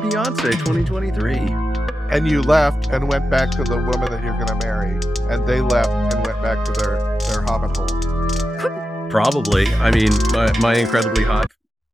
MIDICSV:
0, 0, Header, 1, 5, 480
1, 0, Start_track
1, 0, Tempo, 545455
1, 698, Time_signature, 4, 2, 24, 8
1, 10094, End_track
2, 0, Start_track
2, 0, Title_t, "Analog synth pad"
2, 0, Program_c, 0, 89
2, 0, Note_on_c, 0, 52, 85
2, 0, Note_on_c, 0, 64, 80
2, 0, Note_on_c, 0, 68, 80
2, 0, Note_on_c, 0, 74, 92
2, 663, Note_off_c, 0, 68, 0
2, 679, Note_off_c, 0, 52, 0
2, 679, Note_off_c, 0, 64, 0
2, 679, Note_off_c, 0, 74, 0
2, 698, Note_on_c, 0, 57, 79
2, 698, Note_on_c, 0, 64, 73
2, 699, Note_on_c, 0, 72, 75
2, 699, Note_on_c, 0, 78, 87
2, 2599, Note_off_c, 0, 57, 0
2, 2599, Note_off_c, 0, 64, 0
2, 2599, Note_off_c, 0, 72, 0
2, 2599, Note_off_c, 0, 78, 0
2, 2619, Note_on_c, 0, 53, 80
2, 2619, Note_on_c, 0, 79, 85
2, 2620, Note_on_c, 0, 65, 74
2, 2620, Note_on_c, 0, 68, 76
2, 4519, Note_off_c, 0, 53, 0
2, 4519, Note_off_c, 0, 79, 0
2, 4520, Note_off_c, 0, 65, 0
2, 4538, Note_on_c, 0, 56, 81
2, 4538, Note_on_c, 0, 72, 74
2, 4538, Note_on_c, 0, 75, 88
2, 6439, Note_off_c, 0, 56, 0
2, 6439, Note_off_c, 0, 72, 0
2, 6439, Note_off_c, 0, 75, 0
2, 6457, Note_on_c, 0, 52, 83
2, 6458, Note_on_c, 0, 64, 74
2, 6458, Note_on_c, 0, 74, 86
2, 8344, Note_off_c, 0, 68, 0
2, 8358, Note_off_c, 0, 52, 0
2, 8359, Note_off_c, 0, 64, 0
2, 8359, Note_off_c, 0, 74, 0
2, 8378, Note_on_c, 0, 57, 84
2, 8378, Note_on_c, 0, 64, 74
2, 8378, Note_on_c, 0, 66, 76
2, 8378, Note_on_c, 0, 72, 94
2, 10094, Note_off_c, 0, 57, 0
2, 10094, Note_off_c, 0, 64, 0
2, 10094, Note_off_c, 0, 66, 0
2, 10094, Note_off_c, 0, 72, 0
2, 10094, End_track
3, 0, Start_track
3, 0, Title_t, "Detuned saw bass"
3, 0, Program_c, 1, 39
3, 698, Note_on_c, 1, 33, 91
3, 2594, Note_off_c, 1, 33, 0
3, 2618, Note_on_c, 1, 29, 91
3, 4514, Note_off_c, 1, 29, 0
3, 4537, Note_on_c, 1, 32, 85
3, 6434, Note_off_c, 1, 32, 0
3, 6458, Note_on_c, 1, 28, 91
3, 7418, Note_off_c, 1, 28, 0
3, 8377, Note_on_c, 1, 33, 104
3, 9308, Note_off_c, 1, 33, 0
3, 9818, Note_on_c, 1, 28, 91
3, 10094, Note_off_c, 1, 28, 0
3, 10094, End_track
4, 0, Start_track
4, 0, Title_t, "Struck metal"
4, 458, Note_on_c, 9, 76, 82
4, 546, Note_off_c, 9, 76, 0
4, 8498, Note_on_c, 9, 76, 55
4, 8586, Note_off_c, 9, 76, 0
4, 9278, Note_on_c, 9, 76, 86
4, 9366, Note_off_c, 9, 76, 0
4, 9817, Note_on_c, 9, 76, 53
4, 9905, Note_off_c, 9, 76, 0
4, 10094, End_track
5, 0, Start_track
5, 0, Title_t, "Drums"
5, 98, Note_on_c, 9, 42, 54
5, 186, Note_off_c, 9, 42, 0
5, 218, Note_on_c, 9, 42, 66
5, 306, Note_off_c, 9, 42, 0
5, 338, Note_on_c, 9, 38, 51
5, 338, Note_on_c, 9, 42, 34
5, 398, Note_off_c, 9, 42, 0
5, 398, Note_on_c, 9, 42, 27
5, 426, Note_off_c, 9, 38, 0
5, 458, Note_off_c, 9, 42, 0
5, 458, Note_on_c, 9, 42, 23
5, 458, Note_on_c, 9, 47, 77
5, 458, Note_on_c, 9, 82, 82
5, 518, Note_off_c, 9, 42, 0
5, 518, Note_on_c, 9, 42, 20
5, 546, Note_off_c, 9, 47, 0
5, 546, Note_off_c, 9, 82, 0
5, 578, Note_off_c, 9, 42, 0
5, 578, Note_on_c, 9, 42, 54
5, 578, Note_on_c, 9, 45, 75
5, 659, Note_off_c, 9, 45, 0
5, 659, Note_on_c, 9, 45, 63
5, 666, Note_off_c, 9, 42, 0
5, 698, Note_on_c, 9, 42, 62
5, 738, Note_off_c, 9, 45, 0
5, 738, Note_on_c, 9, 45, 42
5, 786, Note_off_c, 9, 42, 0
5, 826, Note_off_c, 9, 45, 0
5, 1058, Note_on_c, 9, 42, 49
5, 1146, Note_off_c, 9, 42, 0
5, 1178, Note_on_c, 9, 42, 59
5, 1266, Note_off_c, 9, 42, 0
5, 1298, Note_on_c, 9, 42, 33
5, 1386, Note_off_c, 9, 42, 0
5, 1538, Note_on_c, 9, 42, 49
5, 1626, Note_off_c, 9, 42, 0
5, 1658, Note_on_c, 9, 37, 111
5, 1658, Note_on_c, 9, 42, 63
5, 1746, Note_off_c, 9, 37, 0
5, 1746, Note_off_c, 9, 42, 0
5, 2018, Note_on_c, 9, 42, 51
5, 2106, Note_off_c, 9, 42, 0
5, 2138, Note_on_c, 9, 42, 61
5, 2226, Note_off_c, 9, 42, 0
5, 2498, Note_on_c, 9, 42, 50
5, 2586, Note_off_c, 9, 42, 0
5, 2738, Note_on_c, 9, 42, 62
5, 2826, Note_off_c, 9, 42, 0
5, 2978, Note_on_c, 9, 42, 46
5, 3066, Note_off_c, 9, 42, 0
5, 3098, Note_on_c, 9, 42, 63
5, 3186, Note_off_c, 9, 42, 0
5, 3219, Note_on_c, 9, 42, 33
5, 3307, Note_off_c, 9, 42, 0
5, 3458, Note_on_c, 9, 42, 51
5, 3546, Note_off_c, 9, 42, 0
5, 3578, Note_on_c, 9, 37, 113
5, 3666, Note_off_c, 9, 37, 0
5, 3938, Note_on_c, 9, 42, 52
5, 4026, Note_off_c, 9, 42, 0
5, 4058, Note_on_c, 9, 42, 61
5, 4146, Note_off_c, 9, 42, 0
5, 4418, Note_on_c, 9, 42, 52
5, 4506, Note_off_c, 9, 42, 0
5, 4538, Note_on_c, 9, 42, 61
5, 4626, Note_off_c, 9, 42, 0
5, 5017, Note_on_c, 9, 42, 61
5, 5105, Note_off_c, 9, 42, 0
5, 5138, Note_on_c, 9, 42, 32
5, 5226, Note_off_c, 9, 42, 0
5, 5377, Note_on_c, 9, 42, 51
5, 5465, Note_off_c, 9, 42, 0
5, 5497, Note_on_c, 9, 37, 115
5, 5497, Note_on_c, 9, 42, 63
5, 5585, Note_off_c, 9, 37, 0
5, 5585, Note_off_c, 9, 42, 0
5, 5857, Note_on_c, 9, 42, 24
5, 5937, Note_off_c, 9, 42, 0
5, 5937, Note_on_c, 9, 42, 33
5, 5977, Note_off_c, 9, 42, 0
5, 5977, Note_on_c, 9, 42, 62
5, 6017, Note_off_c, 9, 42, 0
5, 6017, Note_on_c, 9, 42, 38
5, 6105, Note_off_c, 9, 42, 0
5, 6337, Note_on_c, 9, 42, 24
5, 6357, Note_off_c, 9, 42, 0
5, 6357, Note_on_c, 9, 42, 27
5, 6377, Note_off_c, 9, 42, 0
5, 6377, Note_on_c, 9, 42, 33
5, 6397, Note_off_c, 9, 42, 0
5, 6397, Note_on_c, 9, 42, 35
5, 6417, Note_off_c, 9, 42, 0
5, 6417, Note_on_c, 9, 42, 40
5, 6437, Note_off_c, 9, 42, 0
5, 6437, Note_on_c, 9, 42, 45
5, 6457, Note_off_c, 9, 42, 0
5, 6457, Note_on_c, 9, 42, 57
5, 6545, Note_off_c, 9, 42, 0
5, 6578, Note_on_c, 9, 42, 34
5, 6666, Note_off_c, 9, 42, 0
5, 6818, Note_on_c, 9, 42, 46
5, 6906, Note_off_c, 9, 42, 0
5, 6938, Note_on_c, 9, 42, 62
5, 7026, Note_off_c, 9, 42, 0
5, 7058, Note_on_c, 9, 42, 33
5, 7146, Note_off_c, 9, 42, 0
5, 7298, Note_on_c, 9, 42, 23
5, 7328, Note_off_c, 9, 42, 0
5, 7328, Note_on_c, 9, 42, 29
5, 7359, Note_off_c, 9, 42, 0
5, 7359, Note_on_c, 9, 42, 33
5, 7389, Note_off_c, 9, 42, 0
5, 7389, Note_on_c, 9, 42, 40
5, 7477, Note_off_c, 9, 42, 0
5, 8138, Note_on_c, 9, 42, 49
5, 8198, Note_off_c, 9, 42, 0
5, 8198, Note_on_c, 9, 42, 70
5, 8286, Note_off_c, 9, 42, 0
5, 8317, Note_on_c, 9, 42, 80
5, 8377, Note_off_c, 9, 42, 0
5, 8377, Note_on_c, 9, 42, 67
5, 8378, Note_on_c, 9, 36, 82
5, 8465, Note_off_c, 9, 42, 0
5, 8466, Note_off_c, 9, 36, 0
5, 8738, Note_on_c, 9, 36, 122
5, 8738, Note_on_c, 9, 42, 23
5, 8798, Note_off_c, 9, 42, 0
5, 8798, Note_on_c, 9, 42, 29
5, 8826, Note_off_c, 9, 36, 0
5, 8859, Note_off_c, 9, 42, 0
5, 8859, Note_on_c, 9, 42, 37
5, 8899, Note_off_c, 9, 42, 0
5, 8899, Note_on_c, 9, 42, 36
5, 8918, Note_off_c, 9, 42, 0
5, 8918, Note_on_c, 9, 42, 44
5, 8938, Note_off_c, 9, 42, 0
5, 8938, Note_on_c, 9, 42, 42
5, 8979, Note_off_c, 9, 42, 0
5, 8979, Note_on_c, 9, 42, 46
5, 9019, Note_off_c, 9, 42, 0
5, 9019, Note_on_c, 9, 42, 51
5, 9058, Note_off_c, 9, 42, 0
5, 9058, Note_on_c, 9, 42, 57
5, 9099, Note_on_c, 9, 37, 119
5, 9099, Note_on_c, 9, 82, 80
5, 9146, Note_off_c, 9, 42, 0
5, 9187, Note_off_c, 9, 37, 0
5, 9187, Note_off_c, 9, 82, 0
5, 9218, Note_on_c, 9, 36, 105
5, 9218, Note_on_c, 9, 42, 55
5, 9306, Note_off_c, 9, 36, 0
5, 9306, Note_off_c, 9, 42, 0
5, 9338, Note_on_c, 9, 42, 70
5, 9426, Note_off_c, 9, 42, 0
5, 9458, Note_on_c, 9, 82, 59
5, 9488, Note_off_c, 9, 82, 0
5, 9488, Note_on_c, 9, 82, 51
5, 9517, Note_off_c, 9, 82, 0
5, 9517, Note_on_c, 9, 82, 40
5, 9547, Note_off_c, 9, 82, 0
5, 9547, Note_on_c, 9, 82, 32
5, 9578, Note_off_c, 9, 82, 0
5, 9578, Note_on_c, 9, 82, 27
5, 9607, Note_off_c, 9, 82, 0
5, 9607, Note_on_c, 9, 82, 22
5, 9637, Note_off_c, 9, 82, 0
5, 9637, Note_on_c, 9, 82, 19
5, 9668, Note_off_c, 9, 82, 0
5, 9668, Note_on_c, 9, 82, 15
5, 9697, Note_on_c, 9, 42, 58
5, 9756, Note_off_c, 9, 82, 0
5, 9785, Note_off_c, 9, 42, 0
5, 9817, Note_on_c, 9, 42, 66
5, 9905, Note_off_c, 9, 42, 0
5, 10057, Note_on_c, 9, 37, 117
5, 10058, Note_on_c, 9, 36, 88
5, 10094, Note_off_c, 9, 36, 0
5, 10094, Note_off_c, 9, 37, 0
5, 10094, End_track
0, 0, End_of_file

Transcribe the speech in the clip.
Beyonce 2023. And you left oh my and went back to the woman that you're going to marry, and they left and went back to their their hobbit hole. Probably. I mean, my my incredibly hot